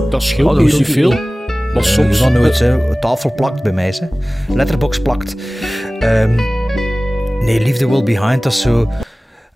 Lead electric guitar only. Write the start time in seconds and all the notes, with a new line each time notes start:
1.12 G#4
1.50 A4
1.80 C5
1.86 C#5
2.24 D5
5.64 G4
6.02 A4
6.39 B4
6.69 C#5
6.78 B4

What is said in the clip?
dat scheelt Oh, dat niet zoveel. Maar Nee, soms... dat nooit, eh, hè. Tafel plakt bij mij, hè. Letterbox plakt. Ehm, nee, Leave the World Behind, dat is zo...